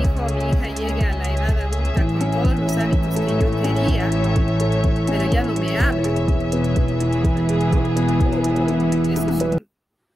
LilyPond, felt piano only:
\new Staff \with { instrumentName = "Felt piano" } { \clef bass \time 4/4 \key a \major \tempo 4 = 125 r1 | e8 cis'8 e8 e'8 e8 a'8 e8 cis'8 | e8 e'8 e8 a'8 e8 cis'8 e8 e'8 | e8 gis'8 e8 b8 e8 e'8 e8 gis'8 |
e8 b8 e8 e'8 e8 e'8 e8 b'8 | }